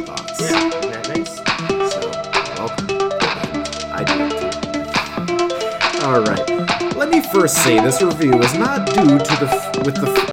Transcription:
0.00 1.67 E1 medium
0.00 10.31 E5 medium
0.06 closed hi-hat soft
0.17 closed hi-hat loud
0.28 closed hi-hat medium
0.39 0.44 E3 medium
0.39 closed hi-hat medium
0.50 0.58 E4 medium
0.50 closed hi-hat soft
0.55 clap loud
0.61 0.66 E4 loud
0.61 closed hi-hat medium
0.72 0.77 B4 medium
0.72 closed hi-hat medium
0.82 0.86 G4 medium
0.82 closed hi-hat medium
0.93 closed hi-hat soft
1.04 closed hi-hat medium
1.15 1.18 E4 medium
1.15 kick medium
1.15 closed hi-hat medium
1.26 closed hi-hat medium
1.37 closed hi-hat soft
1.48 kick loud
1.48 clap loud
1.48 closed hi-hat medium
1.58 1.64 E3 medium
1.58 closed hi-hat medium
1.69 3.41 G1 medium
1.69 1.78 G4 medium
1.69 kick loud
1.69 closed hi-hat medium
1.80 1.86 G4 medium
1.80 closed hi-hat soft
1.88 closed hi-hat soft
1.91 1.97 D5 medium
1.91 closed hi-hat medium
1.95 closed hi-hat soft
2.02 2.05 A#4 medium
2.02 closed hi-hat medium
2.13 closed hi-hat medium
2.24 closed hi-hat soft
2.35 2.38 G4 medium
2.35 clap loud
2.35 closed hi-hat medium
2.45 closed hi-hat medium
2.56 closed hi-hat medium
2.67 closed hi-hat soft
2.78 2.84 G3 medium
2.78 kick loud
2.78 closed hi-hat medium
2.89 2.97 G4 loud
2.89 closed hi-hat medium
3.00 3.05 G4 loud
3.00 closed hi-hat medium
3.11 3.16 D5 medium
3.11 closed hi-hat soft
3.22 3.25 A#4 medium
3.22 kick loud
3.22 clap loud
3.22 closed hi-hat medium
3.25 clap medium
3.29 clap medium
3.43 5.15 D2 medium
3.43 kick loud
3.43 closed hi-hat soft
3.54 3.58 D4 medium
3.54 closed hi-hat soft
3.65 closed hi-hat medium
3.73 closed hi-hat medium
3.76 closed hi-hat medium
3.80 closed hi-hat medium
3.81 closed hi-hat medium
3.98 4.03 D3 medium
3.98 closed hi-hat soft
4.09 4.17 D4 loud
4.09 clap loud
4.09 closed hi-hat medium
4.20 4.25 D4 medium
4.30 4.36 A4 medium
4.30 closed hi-hat medium
4.41 4.45 F#4 medium
4.41 closed hi-hat soft
4.52 closed hi-hat medium
4.63 kick medium
4.63 closed hi-hat medium
4.74 4.77 D4 medium
4.74 closed hi-hat medium
4.85 closed hi-hat soft
4.88 closed hi-hat soft
4.92 clap loud
4.92 closed hi-hat soft
4.95 kick loud
4.95 closed hi-hat medium
4.99 closed hi-hat soft
5.03 closed hi-hat soft
5.06 closed hi-hat medium
5.17 6.89 F1 medium
5.17 5.23 F3 medium
5.17 kick loud
5.28 5.36 F4 medium
5.28 closed hi-hat soft
5.39 5.45 F4 medium
5.39 closed hi-hat medium
5.50 5.56 C5 medium
5.50 closed hi-hat medium
5.61 5.64 A4 medium
5.61 closed hi-hat medium
5.72 closed hi-hat soft
5.82 clap loud
5.82 closed hi-hat soft
5.86 closed hi-hat soft
5.89 closed hi-hat soft
5.93 5.97 F4 medium
5.93 closed hi-hat medium
5.97 closed hi-hat medium
6.00 closed hi-hat medium
6.04 closed hi-hat soft
6.15 closed hi-hat soft
6.26 kick medium
6.26 closed hi-hat medium
6.29 kick medium
6.31 kick medium
6.34 6.42 C5 medium
6.34 kick loud
6.34 closed hi-hat medium
6.48 6.56 F4 medium
6.48 closed hi-hat soft
6.59 6.62 F3 loud
6.69 6.75 F5 medium
6.69 kick loud
6.69 clap loud
6.69 closed hi-hat medium
6.80 6.86 F4 medium
6.80 closed hi-hat medium
6.91 8.63 E1 medium
6.91 kick loud
6.91 closed hi-hat soft
7.02 closed hi-hat soft
7.13 7.16 E4 medium
7.13 closed hi-hat medium
7.13 high bongo soft
7.24 closed hi-hat soft
7.34 7.40 E4 medium
7.34 closed hi-hat soft
7.40 closed hi-hat soft
7.56 7.62 E3 medium
7.56 clap soft
7.56 closed hi-hat medium
7.59 clap medium
7.62 clap medium
7.64 7.76 E4 medium
7.64 clap medium
7.64 closed hi-hat soft
7.78 7.84 E4 loud
7.78 closed hi-hat soft
7.78 high bongo medium
7.89 7.95 B4 medium
7.89 closed hi-hat soft
8.00 8.03 G4 medium
8.00 closed hi-hat medium
8.11 kick medium
8.11 closed hi-hat soft
8.22 closed hi-hat soft
8.32 8.36 E4 medium
8.32 closed hi-hat soft
8.32 high bongo soft
8.43 kick loud
8.43 clap loud
8.43 closed hi-hat medium
8.54 8.60 E4 medium
8.54 closed hi-hat soft
8.65 10.31 G1 medium
8.65 kick loud
8.65 closed hi-hat soft
8.76 8.82 G3 medium
8.76 closed hi-hat soft
8.87 8.95 G4 medium
8.87 closed hi-hat medium
8.90 closed hi-hat medium
8.94 closed hi-hat medium
8.98 9.03 G4 medium
8.98 closed hi-hat soft
8.98 high bongo medium
9.01 closed hi-hat soft
9.05 9.14 D5 medium
9.05 closed hi-hat soft
9.09 closed hi-hat soft
9.19 9.23 A#4 medium
9.19 closed hi-hat soft
9.30 clap loud
9.30 closed hi-hat medium
9.36 closed hi-hat soft
9.52 9.55 G4 medium
9.52 closed hi-hat soft
9.52 high bongo soft
9.63 closed hi-hat soft
9.74 9.79 G4 medium
9.74 kick medium
9.74 closed hi-hat medium
9.77 kick medium
9.81 kick medium
9.81 closed hi-hat soft
9.95 10.01 G3 medium
9.95 closed hi-hat soft
10.06 10.15 G4 loud
10.06 closed hi-hat soft
10.17 10.23 G4 loud
10.17 kick soft
10.17 clap loud
10.17 closed hi-hat medium
10.17 high bongo medium
10.23 kick medium
10.28 10.31 D5 medium
10.28 kick medium
10.28 closed hi-hat soft

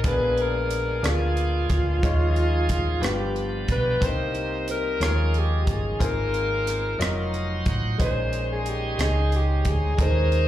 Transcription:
0.03 1.00 A#1 medium
0.03 0.99 A#2 soft
0.03 2.00 G#3 medium
0.03 0.86 A#3 medium
0.03 0.87 B3 medium
0.03 0.86 D4 medium
0.03 1.99 D4 soft
0.03 0.86 G#4 medium
0.03 0.11 A4 soft
0.03 kick medium
0.03 closed hi-hat medium
0.08 0.43 B4 medium
0.12 2.02 G#4 medium
0.37 closed hi-hat soft
0.42 1.10 A#4 medium
0.70 closed hi-hat medium
1.03 1.66 D2 medium
1.03 1.85 A#3 medium
1.03 1.86 D4 medium
1.03 1.86 G#4 medium
1.03 1.86 D5 medium
1.03 cross-stick medium
1.03 closed hi-hat medium
1.08 3.08 F4 medium
1.37 closed hi-hat soft
1.69 2.00 D2 medium
1.69 kick medium
1.69 closed hi-hat soft
2.03 2.98 D#2 medium
2.03 2.99 D#3 medium
2.03 3.01 F3 medium
2.03 2.85 G#3 medium
2.03 3.03 C#4 medium
2.03 2.85 D#4 medium
2.03 3.03 D#4 medium
2.03 2.86 F4 medium
2.03 3.02 G#4 medium
2.03 2.86 C#5 medium
2.03 kick medium
2.03 closed hi-hat medium
2.36 closed hi-hat soft
2.69 kick medium
2.69 closed hi-hat medium
3.00 3.64 G1 medium
3.00 3.97 G2 medium
3.00 4.02 F3 medium
3.00 3.84 G3 medium
3.00 4.01 B3 soft
3.00 3.84 D4 soft
3.00 4.02 D4 soft
3.00 3.84 F4 soft
3.00 4.01 G4 medium
3.00 3.84 B4 medium
3.00 closed hi-hat medium
3.04 3.44 G4 medium
3.04 cross-stick medium
3.36 closed hi-hat soft
3.68 3.99 B1 medium
3.68 4.06 B4 medium
3.68 kick medium
3.68 closed hi-hat medium
4.00 4.97 C2 medium
4.00 4.97 C3 soft
4.00 5.01 G3 soft
4.00 4.83 A#3 medium
4.00 5.01 C4 soft
4.00 4.08 D4 soft
4.00 5.01 D#4 soft
4.00 4.84 G4 medium
4.00 5.02 A#4 medium
4.00 4.84 C5 medium
4.00 kick medium
4.00 closed hi-hat medium
4.05 4.87 D#4 soft
4.05 4.70 C5 medium
4.35 closed hi-hat soft
4.68 5.01 A#4 medium
4.68 closed hi-hat medium
5.00 5.63 D#2 medium
5.00 5.96 D#3 medium
5.00 6.02 F3 soft
5.00 5.83 G#3 medium
5.00 6.02 C#4 soft
5.00 5.83 D#4 medium
5.00 6.02 D#4 soft
5.00 5.83 F4 soft
5.00 5.84 C#5 medium
5.00 cross-stick medium
5.00 closed hi-hat medium
5.04 6.02 G#4 medium
5.04 5.40 A#4 medium
5.34 closed hi-hat soft
5.39 5.62 G4 medium
5.62 5.73 G4 soft
5.67 5.98 G1 medium
5.67 kick medium
5.67 closed hi-hat soft
5.72 6.06 G#4 medium
5.99 6.96 G#1 medium
5.99 6.96 G#2 soft
5.99 7.00 G#3 soft
5.99 6.82 A#3 medium
5.99 6.07 B3 soft
5.99 7.00 F4 soft
5.99 6.82 F4 medium
5.99 6.83 G#4 medium
5.99 7.00 A#4 soft
5.99 6.83 C5 medium
5.99 kick medium
5.99 closed hi-hat medium
6.05 7.03 C4 soft
6.05 7.35 A#4 medium
6.34 closed hi-hat soft
6.67 cross-stick soft
6.67 closed hi-hat medium
6.98 7.62 F1 medium
6.98 7.81 F#3 medium
6.98 8.00 F#3 medium
6.98 7.98 D#4 medium
6.98 7.82 F4 medium
6.98 7.82 F#4 medium
6.98 7.07 F#4 medium
6.98 7.82 D#5 medium
6.98 7.49 F5 medium
6.98 closed hi-hat medium
7.02 cross-stick medium
7.07 7.98 C5 medium
7.33 7.48 D#5 medium
7.33 closed hi-hat soft
7.50 7.65 F5 medium
7.66 7.97 A1 medium
7.66 7.98 F#5 medium
7.66 kick medium
7.66 closed hi-hat medium
7.98 8.95 A#1 medium
7.98 8.95 A#2 soft
7.98 8.81 G#3 medium
7.98 9.94 G#3 soft
7.98 8.81 C#4 medium
7.98 9.95 C#4 soft
7.98 8.82 D#4 medium
7.98 9.95 D#4 soft
7.98 8.82 C5 medium
7.98 9.95 C5 medium
7.98 8.47 C5 medium
7.98 kick medium
7.98 closed hi-hat medium
8.33 closed hi-hat soft
8.53 8.71 G#4 medium
8.66 9.03 G4 medium
8.66 closed hi-hat medium
8.98 9.61 C#2 medium
8.98 9.81 G#3 medium
8.98 9.82 C#4 medium
8.98 9.82 D#4 medium
8.98 9.34 G#4 medium
8.98 9.82 D#5 medium
8.98 cross-stick medium
8.98 closed hi-hat medium
9.32 9.70 G4 medium
9.32 closed hi-hat soft
9.65 9.96 D2 medium
9.65 kick medium
9.65 closed hi-hat medium
9.69 10.03 G#4 medium
9.97 10.47 D#2 medium
9.97 10.47 D#3 soft
9.97 10.47 G#3 medium
9.97 10.47 C#4 soft
9.97 10.47 C#4 medium
9.97 10.47 D#4 soft
9.97 10.47 D#4 medium
9.97 10.47 G#4 soft
9.97 10.06 A4 medium
9.97 10.47 A#4 medium
9.97 kick medium
9.97 closed hi-hat medium
10.02 10.47 C5 medium
10.06 10.47 A#4 medium
10.32 closed hi-hat soft

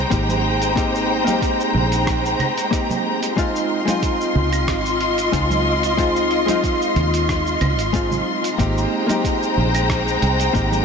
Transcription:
0.00 3.33 G#3 medium
0.00 3.33 C5 medium
0.00 3.33 G5 medium
0.00 3.33 A#5 medium
0.10 1.53 G#1 medium
0.10 0.72 A#3 medium
0.10 0.73 C4 medium
0.10 0.73 D#4 medium
0.10 0.74 G4 medium
0.10 kick loud
0.10 closed hi-hat medium
0.10 shaker soft
0.29 high conga medium
0.29 shaker soft
0.62 closed hi-hat soft
0.62 shaker medium
0.75 1.22 A#3 medium
0.75 1.22 C4 medium
0.75 1.23 D#4 medium
0.75 1.23 G4 loud
0.75 kick loud
0.75 closed hi-hat medium
0.75 shaker medium
0.95 shaker soft
1.24 2.67 A#3 medium
1.24 2.68 C4 medium
1.24 2.69 D#4 medium
1.24 closed hi-hat soft
1.24 high conga medium
1.24 shaker medium
1.29 2.70 G4 loud
1.42 kick loud
1.42 closed hi-hat medium
1.42 shaker medium
1.60 shaker soft
1.74 2.34 A#1 medium
1.74 low conga medium
1.92 closed hi-hat soft
1.92 shaker medium
2.07 kick loud
2.07 cross-stick medium
2.07 closed hi-hat medium
2.07 shaker medium
2.26 shaker soft
2.39 closed hi-hat soft
2.39 low conga loud
2.39 claves medium
2.58 closed hi-hat soft
2.58 shaker medium
2.71 3.33 A#3 medium
2.71 3.33 C4 medium
2.71 3.34 D#4 medium
2.71 3.34 G4 medium
2.71 kick loud
2.71 closed hi-hat medium
2.71 shaker medium
2.89 high conga medium
2.89 low conga medium
2.89 shaker soft
3.23 closed hi-hat soft
3.23 shaker medium
3.37 3.83 G#3 medium
3.37 3.83 C4 medium
3.37 3.83 D#4 medium
3.37 8.55 F4 medium
3.37 3.84 F4 loud
3.37 8.55 D#5 medium
3.37 8.55 C6 medium
3.37 kick loud
3.37 closed hi-hat soft
3.37 shaker medium
3.56 shaker soft
3.85 5.28 G#3 medium
3.85 5.29 C4 medium
3.85 5.30 D#4 medium
3.85 closed hi-hat soft
3.85 high conga medium
3.85 shaker medium
3.90 5.31 F4 loud
4.02 kick loud
4.02 closed hi-hat soft
4.02 shaker medium
4.21 shaker soft
4.35 4.68 C#2 medium
4.35 low conga medium
4.53 closed hi-hat soft
4.53 claves medium
4.53 shaker medium
4.68 5.27 G#1 medium
4.68 kick loud
4.68 cross-stick medium
4.68 closed hi-hat soft
4.68 shaker medium
4.86 shaker soft
5.01 closed hi-hat soft
5.18 closed hi-hat soft
5.18 shaker medium
5.32 6.90 C#2 medium
5.32 5.94 G#3 medium
5.32 5.94 C4 medium
5.32 5.95 D#4 medium
5.32 5.95 F4 medium
5.32 kick loud
5.32 closed hi-hat medium
5.32 shaker medium
5.51 high conga medium
5.51 shaker soft
5.83 closed hi-hat soft
5.83 shaker medium
5.97 6.44 G#3 medium
5.97 6.44 C4 medium
5.97 6.44 D#4 medium
5.97 6.45 F4 loud
5.97 kick loud
5.97 closed hi-hat soft
5.97 shaker medium
6.16 shaker soft
6.31 closed hi-hat soft
6.46 7.89 G#3 medium
6.46 7.90 C4 medium
6.46 7.91 D#4 medium
6.46 closed hi-hat soft
6.46 high conga medium
6.46 shaker medium
6.50 7.91 F4 loud
6.63 kick loud
6.63 closed hi-hat soft
6.63 shaker soft
6.82 shaker soft
6.96 7.55 D#2 medium
6.96 closed hi-hat soft
6.96 low conga medium
7.14 closed hi-hat soft
7.14 shaker medium
7.29 kick loud
7.29 cross-stick medium
7.29 closed hi-hat soft
7.29 shaker medium
7.47 shaker soft
7.61 7.79 C#2 medium
7.61 closed hi-hat soft
7.61 low conga medium
7.61 claves medium
7.79 8.21 G#1 medium
7.79 closed hi-hat soft
7.79 shaker medium
7.93 8.55 G#3 medium
7.93 8.55 C4 medium
7.93 8.56 D#4 medium
7.93 8.56 F4 medium
7.93 kick loud
7.93 closed hi-hat soft
7.93 shaker medium
8.11 high conga medium
8.11 low conga medium
8.11 shaker soft
8.44 closed hi-hat soft
8.44 shaker medium
8.58 8.84 G#1 medium
8.58 10.85 G#3 medium
8.58 9.04 A#3 medium
8.58 9.05 C4 medium
8.58 9.05 D#4 medium
8.58 9.05 G4 loud
8.58 10.85 C5 medium
8.58 10.85 G5 medium
8.58 10.85 A#5 medium
8.58 kick loud
8.58 closed hi-hat soft
8.58 shaker soft
8.78 shaker soft
9.06 10.50 A#3 medium
9.06 10.50 C4 medium
9.06 10.51 D#4 medium
9.06 closed hi-hat soft
9.06 high conga medium
9.06 shaker medium
9.11 10.52 G4 loud
9.24 kick loud
9.24 closed hi-hat soft
9.24 shaker medium
9.43 shaker soft
9.57 10.16 A#1 medium
9.57 low conga medium
9.75 closed hi-hat soft
9.75 claves medium
9.75 shaker medium
9.89 kick loud
9.89 cross-stick medium
9.89 closed hi-hat soft
9.89 shaker medium
10.08 shaker soft
10.22 10.47 C2 medium
10.22 closed hi-hat soft
10.40 closed hi-hat soft
10.40 shaker medium
10.53 10.85 G#1 medium
10.53 10.85 A#3 medium
10.53 10.85 C4 medium
10.53 10.85 D#4 medium
10.53 10.85 G4 medium
10.53 kick loud
10.53 closed hi-hat medium
10.53 shaker medium
10.72 high conga medium
10.72 shaker soft

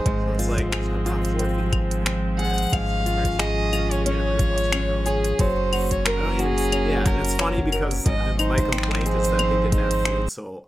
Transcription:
0.00 5.35 G#3 medium
0.00 1.39 C4 medium
0.00 0.13 D#4 medium
0.00 0.72 G#4 medium
0.00 0.39 C5 medium
0.06 2.67 G#1 loud
0.06 2.71 G#2 medium
0.06 5.35 F3 medium
0.06 2.70 C4 medium
0.06 kick loud
0.06 closed hi-hat medium
0.06 cabasa soft
0.39 1.05 F4 medium
0.39 closed hi-hat soft
0.39 cabasa medium
0.58 kick soft
0.58 closed hi-hat soft
0.72 2.39 G#4 medium
0.72 finger snap medium
0.72 closed hi-hat soft
0.72 cabasa soft
0.72 claves medium
1.06 3.05 F4 medium
1.06 closed hi-hat soft
1.06 cabasa medium
1.25 closed hi-hat soft
1.25 cabasa soft
1.39 2.05 C4 medium
1.39 closed hi-hat medium
1.39 cabasa soft
1.44 cabasa soft
1.49 cabasa soft
1.54 cabasa soft
1.58 cabasa soft
1.62 cabasa soft
1.66 cabasa soft
1.69 finger snap soft
1.69 kick loud
1.69 closed hi-hat soft
1.69 cabasa soft
1.69 claves medium
1.91 closed hi-hat soft
1.91 cabasa soft
2.06 2.80 C4 medium
2.06 finger snap medium
2.06 closed hi-hat medium
2.06 cabasa soft
2.38 3.39 G#4 medium
2.38 2.74 F#5 loud
2.38 closed hi-hat soft
2.38 cabasa soft
2.44 cabasa soft
2.49 cabasa soft
2.54 cabasa soft
2.58 closed hi-hat soft
2.58 cabasa medium
2.62 cabasa medium
2.66 cabasa medium
2.69 5.34 G#1 loud
2.69 5.39 G#2 medium
2.69 5.36 C#4 medium
2.69 3.41 F5 loud
2.69 kick loud
2.69 closed hi-hat medium
2.69 cabasa medium
2.69 claves medium
2.73 cabasa soft
3.06 3.71 F4 medium
3.06 closed hi-hat soft
3.06 cabasa medium
3.25 kick soft
3.25 closed hi-hat soft
3.25 cabasa soft
3.39 5.05 G#4 medium
3.39 3.93 D#5 loud
3.39 finger snap medium
3.39 closed hi-hat medium
3.39 cabasa soft
3.73 4.38 F4 medium
3.73 closed hi-hat soft
3.73 cabasa medium
3.73 claves medium
3.91 4.06 C#5 medium
3.91 closed hi-hat soft
3.91 cabasa soft
4.06 4.72 C#4 medium
4.06 5.08 C#5 loud
4.06 closed hi-hat medium
4.06 cabasa soft
4.39 5.47 F4 medium
4.39 kick loud
4.39 closed hi-hat soft
4.39 cabasa medium
4.58 closed hi-hat soft
4.58 cabasa soft
4.72 6.72 C#4 medium
4.72 finger snap medium
4.72 closed hi-hat medium
4.72 cabasa soft
4.72 claves medium
5.06 5.47 G#4 medium
5.06 5.42 G#4 medium
5.06 closed hi-hat soft
5.06 cabasa medium
5.24 closed hi-hat soft
5.24 cabasa soft
5.39 8.00 F#1 loud
5.39 8.06 F#3 medium
5.39 8.03 F#3 medium
5.39 8.03 A#3 medium
5.39 8.03 C#4 medium
5.39 5.94 C5 loud
5.39 kick loud
5.39 closed hi-hat medium
5.39 cabasa soft
5.43 cabasa soft
5.46 cabasa soft
5.51 cabasa soft
5.55 cabasa soft
5.73 6.38 F#4 medium
5.73 closed hi-hat soft
5.73 cabasa soft
5.73 claves medium
5.76 cabasa soft
5.78 cabasa soft
5.81 cabasa soft
5.84 cabasa soft
5.86 cabasa medium
5.89 6.09 C#5 medium
5.89 kick soft
5.89 closed hi-hat soft
5.89 cabasa medium
6.06 7.71 A#4 medium
6.06 6.42 A#4 medium
6.06 finger snap medium
6.06 closed hi-hat medium
6.06 cabasa soft
6.39 7.04 F#4 medium
6.39 7.09 G#4 loud
6.39 closed hi-hat soft
6.39 cabasa medium
6.58 closed hi-hat soft
6.58 cabasa soft
6.72 7.38 C#4 medium
6.72 closed hi-hat medium
6.72 cabasa soft
6.72 claves medium
7.06 8.13 F#4 medium
7.06 7.73 A#4 medium
7.06 finger snap soft
7.06 kick loud
7.06 closed hi-hat soft
7.06 cabasa medium
7.25 closed hi-hat soft
7.25 cabasa soft
7.39 8.13 C#4 medium
7.39 finger snap medium
7.39 closed hi-hat medium
7.39 cabasa soft
7.58 kick medium
7.72 8.13 A#4 medium
7.72 closed hi-hat soft
7.72 cabasa medium
7.72 claves medium
7.91 closed hi-hat soft
7.91 cabasa soft
8.06 10.29 G#1 medium
8.06 10.29 G#2 medium
8.06 10.29 F3 medium
8.06 10.29 G#3 medium
8.06 10.29 C4 medium
8.06 8.37 D#5 medium
8.06 kick loud
8.06 closed hi-hat medium
8.06 cabasa soft
8.39 9.71 D#4 medium
8.39 9.02 C5 medium
8.39 closed hi-hat soft
8.39 cabasa medium
8.39 claves medium
8.58 kick medium
8.58 closed hi-hat soft
8.58 cabasa soft
8.72 9.39 C4 medium
8.72 finger snap medium
8.72 closed hi-hat medium
8.72 cabasa soft
8.78 finger snap medium
8.83 finger snap medium
8.91 finger snap medium
8.95 finger snap soft
9.01 finger snap soft
9.06 10.05 G#4 medium
9.06 9.69 C5 loud
9.06 closed hi-hat soft
9.06 cabasa medium
9.25 closed hi-hat soft
9.25 cabasa soft
9.39 10.29 C4 medium
9.39 closed hi-hat medium
9.39 cabasa soft
9.39 claves medium
9.72 10.29 D#4 medium
9.72 10.29 C5 loud
9.72 kick loud
9.72 closed hi-hat medium
9.72 cabasa medium
9.91 closed hi-hat soft
9.91 cabasa soft
10.05 10.29 G#4 medium
10.05 finger snap loud
10.05 closed hi-hat medium
10.05 cabasa soft

